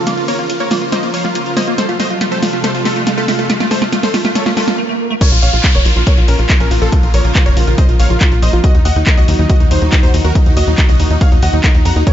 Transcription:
Already playing: C#3 F3 A#3 F4 A#4, riser
0.07 A#3 F4, snare, closed hi-hat
0.17 F4, closed hi-hat
0.28 A#3 A#4 C#5, open hi-hat
0.39 A#3 F4, closed hi-hat
0.49 F4, closed hi-hat
0.60 A#3 A#4 C#5, closed hi-hat
0.71 A#3 F4, snare, open hi-hat
0.82 F4, closed hi-hat
0.92 A#3 C5 D#5, snare, closed hi-hat
1.03 A#3 F4, closed hi-hat
1.14 C#5 F5, open hi-hat
1.24 A#3 F4, snare, closed hi-hat
1.35 A#3 F4, closed hi-hat
1.46 F4, closed hi-hat
1.57 A#3 C5 D#5, snare, open hi-hat
1.67 A#3 F4, closed hi-hat
1.78 C3 A3 A4 C5, snare, closed hi-hat
1.89 A3 F4, closed hi-hat
2.00 A3 C5 D#5, snare, open hi-hat
2.10 F4, closed hi-hat
2.21 A3 F4, snare, closed hi-hat
2.32 A3 A4 C5, closed hi-hat
2.42 F4, snare, open hi-hat
2.53 A3 F4, closed hi-hat
2.64 A3 A4 C5, snare, closed hi-hat
2.74 F4, closed hi-hat
2.85 A3 F4 A4, snare, open hi-hat
2.96 A3 F4, closed hi-hat
3.07 F4, snare, closed hi-hat
3.17 A3 F4 A4, closed hi-hat
3.28 A3 F4, snare, open hi-hat
3.39 A3 F4, closed hi-hat
3.50 A3 F4, snare, closed hi-hat
3.60 A3 F4, snare, closed hi-hat
3.71 A4 C5, snare, open hi-hat
3.82 A3 F4, snare, closed hi-hat
3.92 A3 F4, snare, closed hi-hat
4.03 A4 C5, snare, open hi-hat
4.14 A3 F4, snare, open hi-hat
4.25 A3 F4, snare, closed hi-hat
4.35 A4 C#5, snare, closed hi-hat, swell
4.46 A3 F4, snare, closed hi-hat
4.57 A3 F4 A4, snare, open hi-hat
4.68 F4, snare, closed hi-hat
4.78 A3
4.89 A3
5.10 A3
5.21 C#3 F3 A#3 F4 A#4 C#5, kick, closed hi-hat, crash, downlifter
5.32 A#1 F4, closed hi-hat
5.42 A#1 C#5 F5, open hi-hat
5.53 A#1 F4, closed hi-hat
5.64 F4, kick, clap, closed hi-hat
5.75 F1 A#4 C#5, closed hi-hat
5.85 A#1 F4, open hi-hat
5.96 A#1 F4, closed hi-hat
6.07 A#4 C#5, kick, closed hi-hat
6.17 A#1 F4, closed hi-hat
6.28 A#1 C#4 A#4, open hi-hat
6.39 A#1 F4, closed hi-hat
6.50 F4, kick, clap, closed hi-hat
6.60 A#1 C#4 A#4, closed hi-hat
6.71 A#1 F4, open hi-hat
6.82 A#1 F4 A4, closed hi-hat
6.92 F4, kick, closed hi-hat
7.03 A#1 F4, closed hi-hat
7.14 A#1 A#4 C#5, open hi-hat
7.24 A#1 F4, closed hi-hat
7.35 F4, kick, clap, closed hi-hat
7.46 F1 A#4 C#5, closed hi-hat
7.57 A#1 F4, open hi-hat
7.67 A#1 F4, closed hi-hat
7.78 C5 D#5, kick, closed hi-hat
7.89 A#1 F4, closed hi-hat
8.00 A#1 C#5 F5, open hi-hat
8.10 A#1 F4, closed hi-hat
8.21 F4, kick, clap, closed hi-hat
8.32 A#1 F4, closed hi-hat
8.42 A#1 C5 D#5, open hi-hat
8.53 A#1 F4, closed hi-hat
8.64 A#2 D#3 F#3 D#4 F#4 D#5, kick, closed hi-hat
8.75 D#2 D#4, closed hi-hat
8.85 D#2 D#5 F#5, open hi-hat
8.96 D#2 D#4, closed hi-hat
9.07 D#4, kick, clap, closed hi-hat
9.17 C#2 F#4 D#5, closed hi-hat
9.28 D#2 D#4, open hi-hat
9.39 D#2 D#4, closed hi-hat
9.49 F#4 D#5, kick, closed hi-hat
9.60 D#2 D#4, closed hi-hat
9.71 D#2 D#4 C5, open hi-hat
9.81 D#2 D#4, closed hi-hat
9.92 D#4, kick, clap, closed hi-hat
10.03 D#2 D#4 C5, closed hi-hat
10.13 D#2 D#4, open hi-hat
10.24 D#2 F#4 A#4, closed hi-hat
10.35 D#4, kick, closed hi-hat
10.46 D#2 D#4, closed hi-hat
10.56 D#2 F#4 D#5, open hi-hat
10.67 D#2 D#4, closed hi-hat
10.78 D#4, kick, clap, closed hi-hat
10.89 C#2 F#4 D#5, closed hi-hat
10.99 D#2 D#4, open hi-hat
11.10 D#2 D#4, closed hi-hat
11.21 C#5 F5, kick, closed hi-hat
11.32 D#2 D#4, closed hi-hat
11.42 D#2 D#5 F#5, open hi-hat
11.53 D#2 D#4, closed hi-hat
11.64 D#4, kick, clap, closed hi-hat
11.75 D#2 D#4, closed hi-hat
11.85 F2 F#5 A#5, open hi-hat
11.96 D#2 D#4, closed hi-hat
12.07 C#3 F3 C#4 F4 A#4 C#5, kick, closed hi-hat

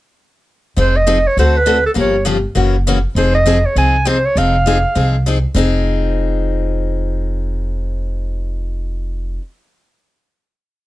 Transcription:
0.76 F1 F3 C4 D#4 G#4 C5
0.96 D#5
1.07 F3 C4 D#4 G#4
1.27 C#5
1.37 D2 D3 A3 C4 F#4 A4 C5
1.57 B4
1.66 D3 A3 C4 F#4 A4
1.86 A4
1.94 G1 C#3 F3 A#3 F4 G4
2.00 C#5
2.25 C#3 F3 A#3 F4 G4
2.55 F#1 C#3 E3 A#3 C#4 F#4
2.87 C#3 E3 A#3 C#4 F#4
3.15 F1 F3 C4 D#4 G#4 C5
3.35 D#5
3.46 F3 C4 D#4 G#4
3.66 C#5
3.76 C2 F3 C4 D#4 G#4 G#5
4.05 F3 C4 D#4 G#4 C5
4.25 C#5
4.36 F1 F3 C4 D#4 G#4 F5
4.66 F3 C4 D#4 G#4
4.95 C2 F3 C4 D#4 G#4
5.26 F3 C4 D#4 G#4
5.54 F1 F3 C4 D#4 G#4

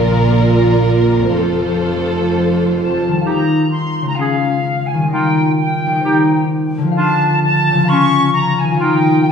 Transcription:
Already playing: A#1 A#2 D4 F4 A#4 D5 F5
1.16 F2
1.20 C4
1.24 A4
1.29 F4 A4 C5 F5
1.33 F1 F2
2.79 A5
3.08 D#3
3.12 G3
3.16 F4
3.21 D#4 F5
3.26 G4 A#5
3.71 C6
4.01 C#3
4.06 G#3 A#5
4.10 F4
4.14 F5
4.19 C#4 G#4 F5
4.87 G#5
4.94 D#3
4.99 G3
5.03 F4
5.08 D#5 G5
5.12 D#4 F4
5.57 G5
5.87 D#3
5.91 G3
5.95 D#4
6.00 C5
6.04 D#4 G4
6.78 D3
6.82 F3
6.87 F4
6.92 F5
6.96 D4 F4 A5
7.42 A5
7.70 C#3
7.75 F3
7.79 F4
7.84 F5
7.89 C#4 F4 C#6
8.34 A#5
8.60 G#5
8.64 D#3
8.68 A#3
8.72 F4
8.76 F4 F5
8.81 D#4 G5

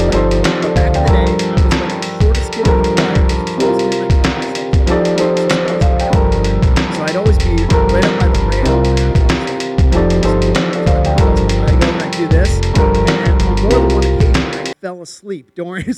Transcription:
Already playing: F3 D#4 G4 A4 D5
0.00 closed hi-hat
0.10 G1 F3 D#4 G4 A4, closed hi-hat
0.15 C5
0.31 closed hi-hat
0.42 G4 C5, snare, closed hi-hat
0.62 A4 D5, closed hi-hat
0.76 D2 C5 F5, kick, closed hi-hat
0.94 D5 G5, closed hi-hat
1.05 G2 F3 A4, kick, closed hi-hat
1.09 A#4
1.27 closed hi-hat
1.39 closed hi-hat
1.57 kick, closed hi-hat
1.71 snare, closed hi-hat
1.90 closed hi-hat
2.02 closed hi-hat
2.20 kick, closed hi-hat
2.35 closed hi-hat
2.53 closed hi-hat
2.63 G2 F3 A4, kick, closed hi-hat
2.68 A#4
2.84 closed hi-hat
2.97 snare, closed hi-hat
3.15 kick, closed hi-hat
3.29 closed hi-hat
3.47 closed hi-hat
3.57 C3 G3 E4, closed hi-hat
3.62 A#4
3.67 F4
3.79 closed hi-hat
3.92 closed hi-hat
4.10 kick, closed hi-hat
4.24 snare, closed hi-hat
4.42 closed hi-hat
4.55 closed hi-hat
4.73 kick, closed hi-hat
4.86 F3 D#4 G4 A4, closed hi-hat
4.91 D5
5.05 closed hi-hat
5.16 F3 D#4 G4 A4, closed hi-hat
5.20 C5
5.37 closed hi-hat
5.48 G4 C5, snare, closed hi-hat
5.68 A4 D5, closed hi-hat
5.81 C5 F5, kick, closed hi-hat
6.00 D5 G5, closed hi-hat
6.10 G1 G2 F3 A4, kick, closed hi-hat
6.14 A#4
6.32 closed hi-hat
6.44 closed hi-hat
6.63 A#1, kick, closed hi-hat
6.76 snare, closed hi-hat
6.95 closed hi-hat
7.08 closed hi-hat
7.26 F1, kick, closed hi-hat
7.40 closed hi-hat
7.58 closed hi-hat
7.68 G1 G2 F3 A4, kick, closed hi-hat
7.73 A#4
7.89 closed hi-hat
8.02 snare, closed hi-hat
8.20 kick, closed hi-hat
8.35 G1, closed hi-hat
8.52 closed hi-hat
8.62 C2 C3 G3 E4, closed hi-hat
8.67 A#4
8.72 F4
8.85 closed hi-hat
8.97 closed hi-hat
9.15 A#1, kick, closed hi-hat
9.29 snare, closed hi-hat
9.47 closed hi-hat
9.60 closed hi-hat
9.78 C2, kick, closed hi-hat
9.92 F1 F3 D#4 G4 A4, closed hi-hat
9.96 D5
10.10 closed hi-hat
10.21 G1 F3 D#4 G4 A4, closed hi-hat
10.25 C5
10.42 closed hi-hat
10.53 G4 C5, snare, closed hi-hat
10.73 A4 D5, closed hi-hat
10.86 D2 C5 F5, kick, closed hi-hat
11.05 D5 G5, closed hi-hat
11.15 G1 G2 F3 A4, kick, closed hi-hat
11.20 A#4
11.37 closed hi-hat
11.49 closed hi-hat
11.68 A#1, kick, closed hi-hat
11.81 snare, closed hi-hat
12.00 closed hi-hat
12.13 closed hi-hat
12.31 F1, kick, closed hi-hat
12.45 closed hi-hat
12.63 closed hi-hat
12.74 G1 G2 F3 A4, kick, closed hi-hat
12.78 A#4
12.95 closed hi-hat
13.07 snare, closed hi-hat
13.25 kick, closed hi-hat
13.40 G1, closed hi-hat
13.57 closed hi-hat
13.68 C2 C3 G3 E4, closed hi-hat
13.72 A#4
13.77 F4
13.90 closed hi-hat
14.02 closed hi-hat
14.20 A#1, kick, closed hi-hat
14.34 snare, closed hi-hat
14.53 closed hi-hat
14.66 closed hi-hat

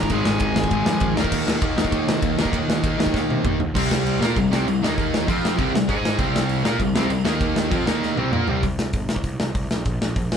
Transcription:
Already playing: D#3 G#3 A#4 A#5
0.03 kick
0.10 G#1 G#2 D#3 G#4 G#5, kick, ride
0.14 G#3
0.25 G#1, snare
0.40 G#1 G#4 G#5, kick, ride
0.56 G#1, snare
0.64 kick
0.71 G#1 G#2 D#3, kick, ride
0.75 G#3
0.86 F2, snare
1.00 F2, kick, ride
1.16 D#2 D#3 A#3, snare
1.21 D#4, kick
1.32 D#2, kick, crash
1.47 D#2, snare
1.62 D#2, kick, ride
1.77 D#2 A#3 D#4, snare
1.81 D#3, kick
1.92 D#2, kick, ride
2.08 C3, snare
2.22 D#2, kick, ride
2.38 D#2 D#3 A#3 D#4, snare
2.45 kick
2.53 D#2, kick, ride
2.68 D#2, snare
2.83 D#2, kick, ride
2.98 D#2 D#3 A#3 D#4, snare
3.06 kick
3.13 D#2, kick, snare
3.30 C3, high tom
3.45 D#2, kick, mid tom
3.60 D#2, floor tom
3.75 C2 C3 G3 C4, kick, crash
3.91 snare
4.07 crash
4.20 A#2 A#3 F4 A#4, snare
4.36 C2 C3 G3, kick, crash
4.50 C2 C3 G3 C4, snare
4.67 C2 C3 G3, crash
4.82 D#2 D#3 A#3 D#4, snare
4.98 kick, crash
5.14 snare
5.27 F2 F3 C4 F4, kick, crash
5.45 snare
5.57 C2 C3 G3 C4, kick, crash
5.73 C2 C3 G3, snare
5.87 G#2 G#3 D#4 G#4, kick, crash
6.05 snare
6.19 C2 C3 G3 C4, kick, crash
6.36 snare
6.49 crash
6.63 A#2 A#3 F4 A#4, snare
6.79 C2 C3 G3, kick, crash
6.94 C2 C3 G3 C4, snare
7.09 C2 C3 G3, crash
7.25 D#2 D#3 A#3 D#4, snare
7.41 kick, crash
7.56 snare
7.71 F2 F3 C4 F4, kick, crash
7.86 D#2 D#3 A#3 D#4, snare
8.03 snare
8.16 C2 C3 G3 C4, high tom
8.32 A#2 A#3 F4 A#4, mid tom
8.48 C2 C3 G3 C4, floor tom
8.63 C2, kick, open hi-hat
8.79 C2, snare
8.93 G1, kick, open hi-hat
9.09 C2, snare
9.16 kick
9.24 C2, kick, open hi-hat
9.40 C2, snare
9.54 C2, kick, open hi-hat
9.71 A#1, snare
9.85 A#1, kick, open hi-hat
10.01 A#1, snare
10.16 A#1, kick, open hi-hat
10.32 A#1, snare

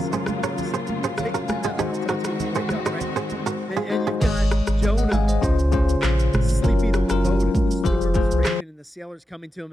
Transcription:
Already playing: C#3 F#3 A#3 C#4 F4 A#4
0.13 G#4 C5, high conga, shaker
0.26 cross-stick, high conga, shaker
0.43 A#4 C#5, cross-stick, shaker
0.58 low conga, shaker
0.74 G#4 C5, shaker
0.87 high conga, shaker
1.04 G#4 C5, shaker
1.18 C#5 F5, cross-stick, low conga, shaker
1.34 F#4 A#4, shaker
1.48 F5 G#5, cross-stick, high conga, shaker
1.63 F4 G#4 D#5 F#5, high conga, shaker
1.77 D#3 G#3 C4 D#4 F#4 G#4 C5, low conga, shaker
1.94 shaker
2.09 F#4 A#4, cross-stick, shaker
2.24 cross-stick, shaker
2.40 low conga, shaker
2.55 G#4 C5, high conga, shaker
2.69 cross-stick, high conga, shaker
2.86 C5 D#5, cross-stick, shaker
3.01 low conga, shaker
3.16 G#4 C5, shaker
3.30 high conga, shaker
3.46 F#4 A#4, shaker
3.77 F4 G#4
3.90 G#3 D#4 F#4 C5
4.07 F4 G#4
4.20 G#1 G#3 G#4 C#5 D#5, kick, crash, low conga, shaker
4.37 shaker
4.51 cross-stick, shaker
4.67 G#1, cross-stick, shaker
4.82 low conga, shaker
4.98 D#5 F#5, high conga, shaker
5.12 G#1 F5 G#5, cross-stick, high conga, shaker
5.28 C5 D#5, shaker
5.41 C#2 C#3 C#4 F4 C5, kick, shaker
5.59 shaker
5.72 C#3 C#4 F4 C5, kick, high conga, shaker
5.89 shaker
6.03 A#1, cross-stick, clap, low conga, shaker
6.19 shaker
6.33 G#1, cross-stick, mid tom, high conga, shaker
6.49 high conga, shaker
6.62 F#1 F#3 C#4 F4 A#4, kick, low conga, shaker
6.79 shaker
6.94 cross-stick, shaker
7.08 F#1 F#3 C#4 F4 A#4, cross-stick, shaker
7.25 low conga, shaker
7.40 high conga, shaker
7.55 kick, high conga, shaker
7.71 shaker
7.84 F1 F3 F4 G#4 C5, kick, shaker
8.01 shaker
8.14 F3 F4 G#4 C5, kick, high conga, shaker
8.31 C2, shaker
8.45 cross-stick, clap, low conga, shaker

